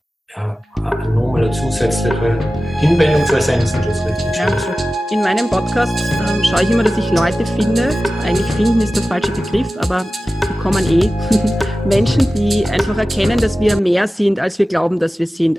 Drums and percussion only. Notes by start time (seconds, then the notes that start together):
0.33 shaker
0.48 shaker
0.63 shaker
0.78 shaker
0.92 cross-stick, shaker
1.36 low conga, shaker
1.52 shaker
1.82 shaker
1.97 shaker
2.11 cross-stick, shaker
2.40 low conga, shaker
2.56 shaker
2.78 shaker
2.86 shaker
3.00 shaker
3.15 shaker
3.29 cross-stick, shaker
3.59 low conga, shaker
3.74 low conga, shaker
3.89 shaker
3.93 shaker
3.97 shaker
4.00 shaker
4.19 shaker
4.33 shaker
4.48 cross-stick, shaker
4.53 cross-stick
4.57 cross-stick
4.63 cross-stick
4.67 cross-stick
4.73 cross-stick
4.78 shaker
4.93 shaker
5.08 shaker
5.23 shaker
5.38 shaker
5.53 shaker
5.68 shaker
5.97 shaker
6.11 low conga, shaker
6.27 shaker
6.57 shaker
6.72 shaker
6.86 cross-stick, shaker
7.16 low conga, shaker
7.32 shaker
7.46 shaker
7.60 cross-stick, shaker
7.76 shaker
7.91 shaker
8.05 cross-stick, shaker
8.20 shaker
8.34 low conga, shaker
8.49 low conga, shaker
8.65 shaker
8.80 shaker
8.95 shaker
9.02 shaker
9.24 cross-stick, shaker
9.34 low conga, shaker
9.44 shaker
9.69 shaker
9.83 kick, shaker
9.99 shaker
10.13 shaker
10.28 shaker
10.42 kick, cross-stick, shaker
10.72 low conga, shaker
10.75 shaker
10.78 shaker
10.80 shaker
10.83 shaker
10.85 low conga, shaker
10.88 shaker
11.01 kick, shaker
11.32 shaker
11.47 shaker
11.61 kick, cross-stick, shaker
11.92 shaker
12.06 shaker
12.20 kick, shaker
12.36 shaker
12.51 shaker
12.66 shaker
12.79 kick, cross-stick, shaker
13.10 shaker
13.24 low conga, shaker
13.38 kick, shaker
13.69 shaker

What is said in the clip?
ja, eine zusätzliche Hinwendung zur Essenz, wie du es richtig ja, In meinem Podcast ähm, schaue ich immer, dass ich Leute finde. Eigentlich finden ist der falsche Begriff, aber die kommen eh. Menschen, mhm. die einfach erkennen, dass wir mehr sind, als wir glauben, dass wir sind.